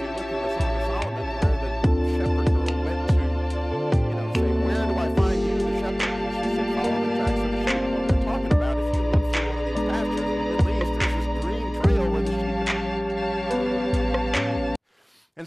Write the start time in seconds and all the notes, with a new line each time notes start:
Already playing: A1 C#4 E4 F4 G4 C#5 E5 A5
0.17 closed hi-hat
0.60 A1, closed hi-hat
1.01 A2, finger snap, closed hi-hat
1.22 A1
1.42 A1, kick, closed hi-hat
1.83 D2 C4 D4 F4 A4 C5 D5, kick, closed hi-hat
2.26 D2, closed hi-hat
2.47 D2, kick, closed hi-hat
2.66 finger snap, closed hi-hat
3.09 D2, kick, closed hi-hat
3.51 closed hi-hat
3.71 D3 D4 A4
3.92 A2 D4 G4, kick, closed hi-hat
4.13 C4 F4
4.34 D2 A#3 C4 F#4 A4 A5, finger snap, closed hi-hat
4.55 A3 D4
4.75 closed hi-hat
5.17 G1 G3 A#3 F4 G4 A4 D5 F5 A5, kick, closed hi-hat, crash
5.60 closed hi-hat
5.99 clap, closed hi-hat
6.43 A3 A#3 F4, closed hi-hat
6.83 G2 A#3 A#4, closed hi-hat
7.26 G1, closed hi-hat
7.67 C4 C5, clap, closed hi-hat
7.89 F1
8.08 G1, kick, closed hi-hat
8.50 A#1 D4 G#4 B4 D5 A#5, kick, closed hi-hat
8.93 A#1, closed hi-hat
9.13 A#1, kick
9.33 clap, closed hi-hat
9.75 G#3 B3 D4 D5, closed hi-hat
9.97 G#1
10.17 closed hi-hat
10.28 A#1
10.59 A#1, kick, closed hi-hat
10.81 cross-stick
11.01 A#1, clap, closed hi-hat
11.42 closed hi-hat
11.84 A1 F3 G3 C#4 G4 C#5 F5 A5, kick, closed hi-hat
12.27 closed hi-hat
12.66 clap, closed hi-hat
13.10 closed hi-hat
13.50 B3 B4, closed hi-hat
13.93 A1, closed hi-hat
14.14 cross-stick
14.34 A2 C#4 C#5, clap, closed hi-hat
14.55 A1